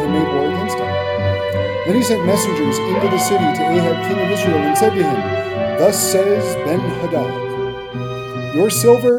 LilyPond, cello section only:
\new Staff \with { instrumentName = "Cello section" } { \clef bass \time 6/8 \key b \phrygian \tempo 4. = 53 fis,8 fis,8 fis,8 g,8 g,8 g,8 | a,8 a,8 a,8 a,8 a,8 a,8 | g,8 g,8 g,8 a,8 a,8 a,8 | b,8 b,8 b,8 b,8 b,8 b,8 | }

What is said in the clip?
and made war against it. Then he sent messengers into the city to Ahab, king of Israel, and said to him, Thus says Ben Hadad, Your silver